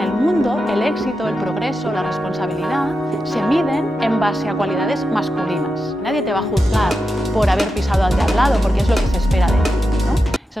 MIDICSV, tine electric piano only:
0, 0, Header, 1, 2, 480
1, 0, Start_track
1, 0, Tempo, 342857
1, 1518, Time_signature, 4, 2, 24, 8
1, 14507, End_track
2, 0, Start_track
2, 0, Title_t, "Tine electric piano"
2, 0, Program_c, 0, 4
2, 0, Note_on_c, 0, 56, 67
2, 0, Note_on_c, 0, 63, 60
2, 0, Note_on_c, 0, 66, 62
2, 0, Note_on_c, 0, 70, 60
2, 4, Note_on_c, 0, 71, 74
2, 754, Note_off_c, 0, 56, 0
2, 763, Note_off_c, 0, 63, 0
2, 772, Note_off_c, 0, 66, 0
2, 780, Note_on_c, 0, 56, 77
2, 781, Note_off_c, 0, 70, 0
2, 788, Note_on_c, 0, 63, 72
2, 790, Note_off_c, 0, 71, 0
2, 798, Note_on_c, 0, 66, 69
2, 807, Note_on_c, 0, 70, 71
2, 816, Note_on_c, 0, 71, 87
2, 874, Note_off_c, 0, 56, 0
2, 890, Note_off_c, 0, 63, 0
2, 891, Note_on_c, 0, 56, 85
2, 896, Note_off_c, 0, 66, 0
2, 900, Note_off_c, 0, 70, 0
2, 904, Note_off_c, 0, 71, 0
2, 909, Note_on_c, 0, 63, 77
2, 926, Note_on_c, 0, 66, 78
2, 946, Note_on_c, 0, 70, 77
2, 963, Note_on_c, 0, 71, 93
2, 1486, Note_off_c, 0, 56, 0
2, 1495, Note_off_c, 0, 63, 0
2, 1504, Note_off_c, 0, 66, 0
2, 1514, Note_off_c, 0, 70, 0
2, 1522, Note_off_c, 0, 71, 0
2, 1741, Note_on_c, 0, 51, 83
2, 1750, Note_on_c, 0, 63, 73
2, 1758, Note_on_c, 0, 66, 76
2, 1767, Note_on_c, 0, 70, 76
2, 1777, Note_on_c, 0, 73, 88
2, 1834, Note_off_c, 0, 51, 0
2, 1851, Note_on_c, 0, 51, 68
2, 1852, Note_off_c, 0, 63, 0
2, 1855, Note_off_c, 0, 66, 0
2, 1860, Note_off_c, 0, 70, 0
2, 1865, Note_off_c, 0, 73, 0
2, 1869, Note_on_c, 0, 63, 61
2, 1888, Note_on_c, 0, 66, 63
2, 1905, Note_on_c, 0, 70, 60
2, 1923, Note_on_c, 0, 78, 75
2, 2673, Note_off_c, 0, 51, 0
2, 2682, Note_off_c, 0, 63, 0
2, 2691, Note_off_c, 0, 66, 0
2, 2698, Note_on_c, 0, 51, 77
2, 2700, Note_off_c, 0, 70, 0
2, 2708, Note_on_c, 0, 63, 72
2, 2709, Note_off_c, 0, 78, 0
2, 2717, Note_on_c, 0, 66, 70
2, 2726, Note_on_c, 0, 70, 71
2, 2733, Note_on_c, 0, 73, 86
2, 2792, Note_off_c, 0, 51, 0
2, 2809, Note_on_c, 0, 51, 88
2, 2810, Note_off_c, 0, 63, 0
2, 2815, Note_off_c, 0, 66, 0
2, 2819, Note_off_c, 0, 70, 0
2, 2823, Note_off_c, 0, 73, 0
2, 2826, Note_on_c, 0, 63, 80
2, 2845, Note_on_c, 0, 66, 79
2, 2863, Note_on_c, 0, 70, 78
2, 2882, Note_on_c, 0, 73, 94
2, 3632, Note_off_c, 0, 51, 0
2, 3641, Note_off_c, 0, 63, 0
2, 3650, Note_off_c, 0, 66, 0
2, 3656, Note_on_c, 0, 51, 83
2, 3659, Note_off_c, 0, 70, 0
2, 3665, Note_on_c, 0, 63, 75
2, 3669, Note_off_c, 0, 73, 0
2, 3675, Note_on_c, 0, 66, 76
2, 3684, Note_on_c, 0, 70, 76
2, 3694, Note_on_c, 0, 73, 87
2, 3748, Note_off_c, 0, 51, 0
2, 3765, Note_on_c, 0, 51, 68
2, 3769, Note_off_c, 0, 63, 0
2, 3774, Note_off_c, 0, 66, 0
2, 3778, Note_off_c, 0, 70, 0
2, 3783, Note_off_c, 0, 73, 0
2, 3783, Note_on_c, 0, 63, 61
2, 3802, Note_on_c, 0, 66, 62
2, 3819, Note_on_c, 0, 70, 62
2, 3838, Note_on_c, 0, 78, 74
2, 4590, Note_off_c, 0, 51, 0
2, 4599, Note_off_c, 0, 63, 0
2, 4609, Note_off_c, 0, 66, 0
2, 4617, Note_off_c, 0, 70, 0
2, 4619, Note_on_c, 0, 51, 78
2, 4626, Note_off_c, 0, 78, 0
2, 4628, Note_on_c, 0, 63, 74
2, 4637, Note_on_c, 0, 66, 71
2, 4646, Note_on_c, 0, 70, 71
2, 4654, Note_on_c, 0, 73, 88
2, 4710, Note_off_c, 0, 51, 0
2, 4727, Note_on_c, 0, 51, 86
2, 4730, Note_off_c, 0, 63, 0
2, 4735, Note_off_c, 0, 66, 0
2, 4740, Note_off_c, 0, 70, 0
2, 4743, Note_off_c, 0, 73, 0
2, 4744, Note_on_c, 0, 63, 79
2, 4765, Note_on_c, 0, 66, 79
2, 4782, Note_on_c, 0, 70, 81
2, 4799, Note_on_c, 0, 73, 97
2, 5551, Note_off_c, 0, 51, 0
2, 5560, Note_off_c, 0, 63, 0
2, 5570, Note_off_c, 0, 66, 0
2, 5576, Note_on_c, 0, 51, 80
2, 5579, Note_off_c, 0, 70, 0
2, 5586, Note_on_c, 0, 63, 76
2, 5587, Note_off_c, 0, 73, 0
2, 5596, Note_on_c, 0, 66, 75
2, 5604, Note_on_c, 0, 70, 77
2, 5614, Note_on_c, 0, 73, 91
2, 5669, Note_off_c, 0, 51, 0
2, 5686, Note_on_c, 0, 51, 70
2, 5689, Note_off_c, 0, 63, 0
2, 5694, Note_off_c, 0, 66, 0
2, 5699, Note_off_c, 0, 70, 0
2, 5703, Note_off_c, 0, 73, 0
2, 5704, Note_on_c, 0, 63, 62
2, 5722, Note_on_c, 0, 66, 62
2, 5740, Note_on_c, 0, 70, 63
2, 5757, Note_on_c, 0, 78, 74
2, 6511, Note_off_c, 0, 51, 0
2, 6520, Note_off_c, 0, 63, 0
2, 6529, Note_off_c, 0, 66, 0
2, 6537, Note_on_c, 0, 51, 81
2, 6538, Note_off_c, 0, 70, 0
2, 6546, Note_off_c, 0, 78, 0
2, 6546, Note_on_c, 0, 63, 73
2, 6554, Note_on_c, 0, 66, 72
2, 6563, Note_on_c, 0, 70, 75
2, 6573, Note_on_c, 0, 73, 90
2, 6634, Note_off_c, 0, 51, 0
2, 6650, Note_off_c, 0, 63, 0
2, 6650, Note_on_c, 0, 51, 88
2, 6654, Note_off_c, 0, 66, 0
2, 6658, Note_off_c, 0, 70, 0
2, 6663, Note_off_c, 0, 73, 0
2, 6667, Note_on_c, 0, 63, 80
2, 6686, Note_on_c, 0, 66, 82
2, 6704, Note_on_c, 0, 70, 79
2, 6723, Note_on_c, 0, 73, 94
2, 7473, Note_off_c, 0, 51, 0
2, 7481, Note_off_c, 0, 63, 0
2, 7490, Note_off_c, 0, 66, 0
2, 7498, Note_on_c, 0, 51, 81
2, 7500, Note_off_c, 0, 70, 0
2, 7507, Note_on_c, 0, 63, 77
2, 7509, Note_off_c, 0, 73, 0
2, 7516, Note_on_c, 0, 66, 75
2, 7525, Note_on_c, 0, 70, 77
2, 7534, Note_on_c, 0, 73, 93
2, 7593, Note_off_c, 0, 51, 0
2, 7610, Note_off_c, 0, 63, 0
2, 7610, Note_on_c, 0, 51, 71
2, 7615, Note_off_c, 0, 66, 0
2, 7619, Note_off_c, 0, 70, 0
2, 7623, Note_off_c, 0, 73, 0
2, 7628, Note_on_c, 0, 63, 64
2, 7646, Note_on_c, 0, 66, 62
2, 7664, Note_on_c, 0, 70, 64
2, 7683, Note_on_c, 0, 78, 77
2, 8219, Note_off_c, 0, 51, 0
2, 8229, Note_off_c, 0, 63, 0
2, 8237, Note_off_c, 0, 66, 0
2, 8246, Note_off_c, 0, 70, 0
2, 8256, Note_off_c, 0, 78, 0
2, 9418, Note_on_c, 0, 56, 89
2, 9427, Note_on_c, 0, 63, 83
2, 9437, Note_on_c, 0, 66, 84
2, 9445, Note_on_c, 0, 70, 85
2, 9455, Note_on_c, 0, 71, 101
2, 9513, Note_off_c, 0, 56, 0
2, 9530, Note_off_c, 0, 63, 0
2, 9530, Note_on_c, 0, 56, 73
2, 9535, Note_off_c, 0, 66, 0
2, 9539, Note_off_c, 0, 70, 0
2, 9544, Note_off_c, 0, 71, 0
2, 9547, Note_on_c, 0, 63, 70
2, 9566, Note_on_c, 0, 66, 71
2, 9584, Note_on_c, 0, 70, 69
2, 9601, Note_on_c, 0, 71, 84
2, 10352, Note_off_c, 0, 56, 0
2, 10361, Note_off_c, 0, 63, 0
2, 10370, Note_off_c, 0, 66, 0
2, 10379, Note_off_c, 0, 70, 0
2, 10388, Note_off_c, 0, 71, 0
2, 11338, Note_on_c, 0, 56, 92
2, 11347, Note_on_c, 0, 63, 82
2, 11357, Note_on_c, 0, 66, 84
2, 11364, Note_on_c, 0, 70, 85
2, 11374, Note_on_c, 0, 71, 101
2, 11431, Note_off_c, 0, 56, 0
2, 11448, Note_on_c, 0, 56, 76
2, 11450, Note_off_c, 0, 63, 0
2, 11455, Note_off_c, 0, 66, 0
2, 11459, Note_off_c, 0, 70, 0
2, 11463, Note_off_c, 0, 71, 0
2, 11464, Note_on_c, 0, 63, 69
2, 11483, Note_on_c, 0, 66, 69
2, 11502, Note_on_c, 0, 70, 69
2, 11520, Note_on_c, 0, 71, 84
2, 12271, Note_off_c, 0, 56, 0
2, 12280, Note_off_c, 0, 63, 0
2, 12289, Note_off_c, 0, 66, 0
2, 12298, Note_off_c, 0, 70, 0
2, 12308, Note_off_c, 0, 71, 0
2, 13259, Note_on_c, 0, 56, 93
2, 13267, Note_on_c, 0, 63, 83
2, 13277, Note_on_c, 0, 66, 84
2, 13286, Note_on_c, 0, 70, 84
2, 13294, Note_on_c, 0, 71, 103
2, 13353, Note_off_c, 0, 56, 0
2, 13370, Note_off_c, 0, 63, 0
2, 13370, Note_on_c, 0, 56, 76
2, 13375, Note_off_c, 0, 66, 0
2, 13379, Note_off_c, 0, 70, 0
2, 13383, Note_off_c, 0, 71, 0
2, 13388, Note_on_c, 0, 63, 70
2, 13407, Note_on_c, 0, 66, 71
2, 13424, Note_on_c, 0, 70, 70
2, 13443, Note_on_c, 0, 71, 84
2, 14193, Note_off_c, 0, 56, 0
2, 14201, Note_off_c, 0, 63, 0
2, 14211, Note_off_c, 0, 66, 0
2, 14219, Note_off_c, 0, 70, 0
2, 14229, Note_off_c, 0, 71, 0
2, 14507, End_track
0, 0, End_of_file